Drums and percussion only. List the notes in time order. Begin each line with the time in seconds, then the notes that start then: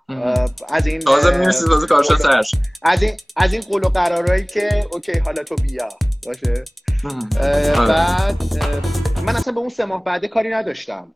0.36 kick, closed hi-hat
0.47 closed hi-hat
0.58 closed hi-hat
0.69 closed hi-hat
0.79 kick, closed hi-hat
0.90 closed hi-hat
1.01 closed hi-hat
1.12 closed hi-hat
1.23 kick, closed hi-hat
1.34 closed hi-hat
1.45 closed hi-hat
1.56 closed hi-hat
1.66 kick, closed hi-hat
1.77 closed hi-hat
1.88 closed hi-hat
1.99 closed hi-hat
2.10 kick, closed hi-hat
2.21 closed hi-hat
2.32 closed hi-hat
2.42 closed hi-hat
2.53 kick, closed hi-hat
2.64 closed hi-hat
2.75 closed hi-hat
2.86 closed hi-hat
2.97 kick, closed hi-hat
3.08 closed hi-hat
3.19 closed hi-hat
3.29 closed hi-hat
3.40 kick, closed hi-hat
3.51 closed hi-hat
3.62 closed hi-hat
3.73 closed hi-hat
3.84 kick, closed hi-hat
3.95 closed hi-hat
4.06 closed hi-hat
4.16 closed hi-hat
4.27 kick, closed hi-hat
4.38 closed hi-hat
4.49 closed hi-hat
4.60 closed hi-hat
4.71 kick, closed hi-hat
4.82 closed hi-hat
4.92 closed hi-hat
5.03 closed hi-hat
5.14 kick, closed hi-hat
5.25 closed hi-hat
5.36 closed hi-hat
5.47 closed hi-hat
5.58 kick, closed hi-hat
5.69 closed hi-hat
5.79 closed hi-hat
5.90 closed hi-hat
6.01 kick, closed hi-hat
6.12 closed hi-hat
6.23 closed hi-hat
6.34 closed hi-hat
6.45 kick, closed hi-hat
6.56 closed hi-hat
6.66 closed hi-hat
6.77 closed hi-hat
6.88 kick, closed hi-hat
6.99 closed hi-hat
7.10 closed hi-hat
7.21 closed hi-hat
7.32 kick, closed hi-hat, shaker
7.42 closed hi-hat, shaker
7.53 cross-stick, open hi-hat
7.64 closed hi-hat, shaker
7.75 kick, clap, closed hi-hat, shaker
7.86 cross-stick, closed hi-hat, shaker
7.97 open hi-hat
8.08 closed hi-hat, shaker
8.19 kick, closed hi-hat, shaker
8.29 cross-stick, closed hi-hat, shaker
8.40 open hi-hat
8.51 closed hi-hat, shaker
8.62 kick, clap, closed hi-hat, shaker
8.73 cross-stick, closed hi-hat, shaker
8.84 open hi-hat
8.94 closed hi-hat, shaker
9.05 kick, cross-stick, closed hi-hat, shaker
9.16 clap, closed hi-hat, shaker
9.27 open hi-hat
9.38 closed hi-hat, shaker